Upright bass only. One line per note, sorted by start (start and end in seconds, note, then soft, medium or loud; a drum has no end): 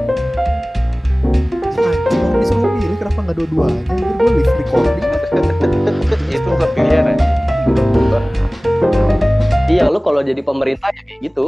0.00 0.15 A#1 medium
0.17 0.33 C2 medium
0.33 muted upright bass stroke soft
0.46 0.62 D2 medium
0.64 muted upright bass stroke soft
0.75 1.03 A#1 medium
1.04 1.32 C2 medium
1.33 1.50 D2 medium
1.52 muted upright bass stroke soft
1.64 1.92 G2 medium
1.93 2.20 F2 medium
2.21 2.31 D2 medium
2.31 2.40 A#1 soft
2.40 2.49 G1 medium
2.49 2.78 G2 medium
2.79 3.08 F2 medium
3.09 3.37 D#2 medium
3.38 3.67 E2 medium
3.68 3.96 F#2 medium
3.98 4.14 D#2 medium
4.15 muted upright bass stroke soft
4.27 4.54 C2 medium
4.55 4.83 A#1 medium
4.85 4.97 D2 medium
4.96 5.05 A#1 soft
5.05 5.14 G1 medium
5.14 5.42 D#2 medium
5.42 5.70 F2 medium
5.71 6.00 G2 medium
6.02 6.30 D2 medium
6.31 6.59 C2 medium
6.60 6.88 F2 medium
6.89 7.05 D#2 medium
7.08 muted upright bass stroke soft
7.19 7.47 D2 medium
7.48 7.75 C2 medium
7.75 8.03 G#1 medium
8.04 8.33 G1 medium
8.33 8.50 F#1 medium
8.63 8.91 F1 medium
8.92 9.20 G1 medium
9.21 9.49 G#1 medium
9.50 9.78 C2 medium
9.80 9.89 A#1 medium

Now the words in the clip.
Ih, anjing orang disuruh milih kenapa nggak dua-duanya anjir gue live recording lah itu bukan pilihan anjing menurut gue Iya, lu kalau jadi pemerintah ya kayak gitu.